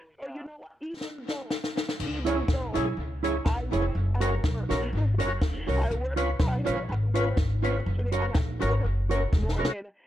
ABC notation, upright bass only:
X:1
M:4/4
L:1/8
Q:"Swing" 1/4=123
K:C#dor
V:1 name="Upright bass" clef=bass
z8 | C,,2 A,,, B,,, C,,2 A,,, ^E,,, | F,,,2 B,,, A,,, G,,, F,,, E,,, ^B,,, | C,,2 B,,, A,,, G,,,2 G,,,2 |
F,,,2 A,,, G,,, F,,,2 E,,, ^B,,, |]